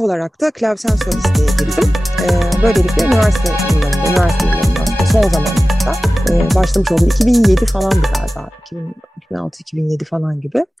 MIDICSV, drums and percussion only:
0, 0, Header, 1, 2, 480
1, 0, Start_track
1, 0, Tempo, 468750
1, 903, Time_signature, 4, 2, 24, 8
1, 10759, End_track
2, 0, Start_track
2, 0, Title_t, "Drums"
2, 903, Note_on_c, 9, 36, 121
2, 903, Note_on_c, 9, 82, 67
2, 1005, Note_off_c, 9, 36, 0
2, 1006, Note_off_c, 9, 82, 0
2, 1035, Note_on_c, 9, 82, 30
2, 1036, Note_on_c, 9, 37, 85
2, 1036, Note_on_c, 9, 76, 67
2, 1137, Note_off_c, 9, 82, 0
2, 1138, Note_off_c, 9, 37, 0
2, 1138, Note_off_c, 9, 76, 0
2, 1143, Note_on_c, 9, 46, 97
2, 1245, Note_off_c, 9, 46, 0
2, 1275, Note_on_c, 9, 56, 84
2, 1275, Note_on_c, 9, 82, 30
2, 1377, Note_off_c, 9, 82, 0
2, 1378, Note_off_c, 9, 56, 0
2, 1383, Note_on_c, 9, 36, 116
2, 1383, Note_on_c, 9, 82, 65
2, 1384, Note_on_c, 9, 77, 43
2, 1485, Note_off_c, 9, 36, 0
2, 1486, Note_off_c, 9, 77, 0
2, 1486, Note_off_c, 9, 82, 0
2, 1515, Note_on_c, 9, 37, 41
2, 1515, Note_on_c, 9, 82, 46
2, 1617, Note_off_c, 9, 82, 0
2, 1618, Note_off_c, 9, 37, 0
2, 1623, Note_on_c, 9, 46, 90
2, 1623, Note_on_c, 9, 76, 65
2, 1726, Note_off_c, 9, 46, 0
2, 1726, Note_off_c, 9, 76, 0
2, 1755, Note_on_c, 9, 82, 42
2, 1857, Note_off_c, 9, 82, 0
2, 1863, Note_on_c, 9, 36, 118
2, 1863, Note_on_c, 9, 82, 64
2, 1965, Note_off_c, 9, 36, 0
2, 1966, Note_off_c, 9, 82, 0
2, 1995, Note_on_c, 9, 37, 84
2, 1995, Note_on_c, 9, 56, 84
2, 1995, Note_on_c, 9, 77, 44
2, 1995, Note_on_c, 9, 82, 31
2, 2098, Note_off_c, 9, 37, 0
2, 2098, Note_off_c, 9, 56, 0
2, 2098, Note_off_c, 9, 77, 0
2, 2098, Note_off_c, 9, 82, 0
2, 2103, Note_on_c, 9, 46, 94
2, 2206, Note_off_c, 9, 46, 0
2, 2235, Note_on_c, 9, 76, 68
2, 2235, Note_on_c, 9, 82, 29
2, 2337, Note_off_c, 9, 82, 0
2, 2338, Note_off_c, 9, 76, 0
2, 2343, Note_on_c, 9, 36, 118
2, 2343, Note_on_c, 9, 37, 110
2, 2343, Note_on_c, 9, 82, 65
2, 2445, Note_off_c, 9, 37, 0
2, 2445, Note_off_c, 9, 82, 0
2, 2446, Note_off_c, 9, 36, 0
2, 2475, Note_on_c, 9, 37, 80
2, 2475, Note_on_c, 9, 82, 31
2, 2577, Note_off_c, 9, 37, 0
2, 2577, Note_off_c, 9, 82, 0
2, 2583, Note_on_c, 9, 46, 93
2, 2583, Note_on_c, 9, 77, 45
2, 2686, Note_off_c, 9, 46, 0
2, 2686, Note_off_c, 9, 77, 0
2, 2823, Note_on_c, 9, 36, 125
2, 2823, Note_on_c, 9, 76, 62
2, 2823, Note_on_c, 9, 82, 64
2, 2926, Note_off_c, 9, 36, 0
2, 2926, Note_off_c, 9, 76, 0
2, 2926, Note_off_c, 9, 82, 0
2, 2955, Note_on_c, 9, 37, 42
2, 2955, Note_on_c, 9, 82, 30
2, 3057, Note_off_c, 9, 37, 0
2, 3058, Note_off_c, 9, 82, 0
2, 3063, Note_on_c, 9, 46, 98
2, 3166, Note_off_c, 9, 46, 0
2, 3195, Note_on_c, 9, 56, 87
2, 3195, Note_on_c, 9, 77, 46
2, 3195, Note_on_c, 9, 82, 31
2, 3297, Note_off_c, 9, 56, 0
2, 3297, Note_off_c, 9, 77, 0
2, 3298, Note_off_c, 9, 82, 0
2, 3303, Note_on_c, 9, 36, 119
2, 3303, Note_on_c, 9, 82, 66
2, 3406, Note_off_c, 9, 36, 0
2, 3406, Note_off_c, 9, 82, 0
2, 3434, Note_on_c, 9, 37, 81
2, 3434, Note_on_c, 9, 76, 62
2, 3435, Note_on_c, 9, 82, 45
2, 3537, Note_off_c, 9, 37, 0
2, 3537, Note_off_c, 9, 76, 0
2, 3538, Note_off_c, 9, 82, 0
2, 3543, Note_on_c, 9, 46, 96
2, 3645, Note_off_c, 9, 46, 0
2, 3675, Note_on_c, 9, 82, 42
2, 3778, Note_off_c, 9, 82, 0
2, 3783, Note_on_c, 9, 36, 121
2, 3783, Note_on_c, 9, 77, 46
2, 3783, Note_on_c, 9, 82, 61
2, 3885, Note_off_c, 9, 36, 0
2, 3885, Note_off_c, 9, 77, 0
2, 3885, Note_off_c, 9, 82, 0
2, 3915, Note_on_c, 9, 37, 82
2, 3915, Note_on_c, 9, 82, 31
2, 4017, Note_off_c, 9, 37, 0
2, 4018, Note_off_c, 9, 82, 0
2, 4023, Note_on_c, 9, 46, 95
2, 4023, Note_on_c, 9, 76, 64
2, 4125, Note_off_c, 9, 76, 0
2, 4126, Note_off_c, 9, 46, 0
2, 4155, Note_on_c, 9, 82, 29
2, 4257, Note_off_c, 9, 82, 0
2, 4263, Note_on_c, 9, 36, 122
2, 4263, Note_on_c, 9, 37, 113
2, 4263, Note_on_c, 9, 82, 65
2, 4365, Note_off_c, 9, 36, 0
2, 4365, Note_off_c, 9, 37, 0
2, 4365, Note_off_c, 9, 82, 0
2, 4395, Note_on_c, 9, 82, 30
2, 4396, Note_on_c, 9, 37, 39
2, 4396, Note_on_c, 9, 56, 94
2, 4396, Note_on_c, 9, 77, 45
2, 4497, Note_off_c, 9, 82, 0
2, 4498, Note_off_c, 9, 37, 0
2, 4498, Note_off_c, 9, 56, 0
2, 4498, Note_off_c, 9, 77, 0
2, 4503, Note_on_c, 9, 46, 97
2, 4503, Note_on_c, 9, 56, 83
2, 4605, Note_off_c, 9, 56, 0
2, 4606, Note_off_c, 9, 46, 0
2, 4635, Note_on_c, 9, 76, 65
2, 4737, Note_off_c, 9, 76, 0
2, 4743, Note_on_c, 9, 36, 127
2, 4743, Note_on_c, 9, 82, 63
2, 4845, Note_off_c, 9, 36, 0
2, 4845, Note_off_c, 9, 82, 0
2, 4875, Note_on_c, 9, 37, 78
2, 4875, Note_on_c, 9, 82, 28
2, 4977, Note_off_c, 9, 37, 0
2, 4977, Note_off_c, 9, 82, 0
2, 4982, Note_on_c, 9, 77, 47
2, 4983, Note_on_c, 9, 46, 103
2, 5085, Note_off_c, 9, 46, 0
2, 5085, Note_off_c, 9, 77, 0
2, 5114, Note_on_c, 9, 56, 83
2, 5114, Note_on_c, 9, 82, 29
2, 5217, Note_off_c, 9, 56, 0
2, 5217, Note_off_c, 9, 82, 0
2, 5222, Note_on_c, 9, 76, 60
2, 5223, Note_on_c, 9, 36, 126
2, 5223, Note_on_c, 9, 82, 64
2, 5325, Note_off_c, 9, 36, 0
2, 5325, Note_off_c, 9, 76, 0
2, 5325, Note_off_c, 9, 82, 0
2, 5354, Note_on_c, 9, 82, 43
2, 5355, Note_on_c, 9, 37, 77
2, 5457, Note_off_c, 9, 37, 0
2, 5457, Note_off_c, 9, 82, 0
2, 5463, Note_on_c, 9, 46, 99
2, 5565, Note_off_c, 9, 46, 0
2, 5594, Note_on_c, 9, 77, 47
2, 5594, Note_on_c, 9, 82, 41
2, 5697, Note_off_c, 9, 77, 0
2, 5697, Note_off_c, 9, 82, 0
2, 5703, Note_on_c, 9, 36, 126
2, 5703, Note_on_c, 9, 82, 61
2, 5805, Note_off_c, 9, 36, 0
2, 5805, Note_off_c, 9, 82, 0
2, 5834, Note_on_c, 9, 82, 29
2, 5835, Note_on_c, 9, 37, 40
2, 5835, Note_on_c, 9, 56, 83
2, 5835, Note_on_c, 9, 76, 64
2, 5937, Note_off_c, 9, 37, 0
2, 5937, Note_off_c, 9, 56, 0
2, 5937, Note_off_c, 9, 76, 0
2, 5937, Note_off_c, 9, 82, 0
2, 5942, Note_on_c, 9, 46, 98
2, 6044, Note_off_c, 9, 46, 0
2, 6074, Note_on_c, 9, 82, 28
2, 6177, Note_off_c, 9, 82, 0
2, 6182, Note_on_c, 9, 37, 109
2, 6182, Note_on_c, 9, 77, 47
2, 6182, Note_on_c, 9, 82, 59
2, 6183, Note_on_c, 9, 36, 127
2, 6284, Note_off_c, 9, 37, 0
2, 6284, Note_off_c, 9, 82, 0
2, 6285, Note_off_c, 9, 36, 0
2, 6285, Note_off_c, 9, 77, 0
2, 6314, Note_on_c, 9, 37, 74
2, 6314, Note_on_c, 9, 82, 29
2, 6417, Note_off_c, 9, 37, 0
2, 6417, Note_off_c, 9, 82, 0
2, 6422, Note_on_c, 9, 46, 99
2, 6423, Note_on_c, 9, 76, 65
2, 6525, Note_off_c, 9, 46, 0
2, 6525, Note_off_c, 9, 76, 0
2, 6663, Note_on_c, 9, 36, 124
2, 6663, Note_on_c, 9, 82, 62
2, 6765, Note_off_c, 9, 36, 0
2, 6765, Note_off_c, 9, 82, 0
2, 6795, Note_on_c, 9, 37, 79
2, 6795, Note_on_c, 9, 77, 49
2, 6795, Note_on_c, 9, 82, 29
2, 6897, Note_off_c, 9, 37, 0
2, 6897, Note_off_c, 9, 77, 0
2, 6897, Note_off_c, 9, 82, 0
2, 6903, Note_on_c, 9, 46, 102
2, 7005, Note_off_c, 9, 46, 0
2, 7035, Note_on_c, 9, 56, 80
2, 7035, Note_on_c, 9, 76, 67
2, 7035, Note_on_c, 9, 82, 29
2, 7137, Note_off_c, 9, 56, 0
2, 7137, Note_off_c, 9, 76, 0
2, 7138, Note_off_c, 9, 82, 0
2, 7143, Note_on_c, 9, 36, 124
2, 7143, Note_on_c, 9, 82, 60
2, 7246, Note_off_c, 9, 36, 0
2, 7246, Note_off_c, 9, 82, 0
2, 7275, Note_on_c, 9, 37, 38
2, 7275, Note_on_c, 9, 82, 42
2, 7377, Note_off_c, 9, 37, 0
2, 7378, Note_off_c, 9, 82, 0
2, 7383, Note_on_c, 9, 46, 97
2, 7383, Note_on_c, 9, 77, 47
2, 7486, Note_off_c, 9, 46, 0
2, 7486, Note_off_c, 9, 77, 0
2, 7515, Note_on_c, 9, 82, 40
2, 7618, Note_off_c, 9, 82, 0
2, 7623, Note_on_c, 9, 36, 124
2, 7623, Note_on_c, 9, 76, 64
2, 7623, Note_on_c, 9, 82, 59
2, 7725, Note_off_c, 9, 76, 0
2, 7726, Note_off_c, 9, 36, 0
2, 7726, Note_off_c, 9, 82, 0
2, 7755, Note_on_c, 9, 37, 76
2, 7756, Note_on_c, 9, 82, 29
2, 7857, Note_off_c, 9, 37, 0
2, 7858, Note_off_c, 9, 82, 0
2, 7864, Note_on_c, 9, 46, 97
2, 7966, Note_off_c, 9, 46, 0
2, 7995, Note_on_c, 9, 77, 48
2, 7995, Note_on_c, 9, 82, 27
2, 8097, Note_off_c, 9, 77, 0
2, 8098, Note_off_c, 9, 82, 0
2, 8103, Note_on_c, 9, 36, 124
2, 8104, Note_on_c, 9, 37, 104
2, 8104, Note_on_c, 9, 82, 61
2, 8206, Note_off_c, 9, 36, 0
2, 8206, Note_off_c, 9, 37, 0
2, 8206, Note_off_c, 9, 82, 0
2, 8234, Note_on_c, 9, 37, 73
2, 8234, Note_on_c, 9, 56, 94
2, 8234, Note_on_c, 9, 76, 65
2, 8236, Note_on_c, 9, 82, 29
2, 8337, Note_off_c, 9, 37, 0
2, 8337, Note_off_c, 9, 56, 0
2, 8337, Note_off_c, 9, 76, 0
2, 8338, Note_off_c, 9, 82, 0
2, 8343, Note_on_c, 9, 56, 78
2, 8344, Note_on_c, 9, 46, 98
2, 8445, Note_off_c, 9, 56, 0
2, 8446, Note_off_c, 9, 46, 0
2, 8476, Note_on_c, 9, 82, 28
2, 8578, Note_off_c, 9, 82, 0
2, 10759, End_track
0, 0, End_of_file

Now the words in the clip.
olarak da klavsen solisteye girdim. Hı hı. E, böylelikle üniversite yıllarında, üniversite yıllarının aslında son zamanlarında e, başlamış oldum. 2007 falandı galiba. 2006-2007 falan gibi.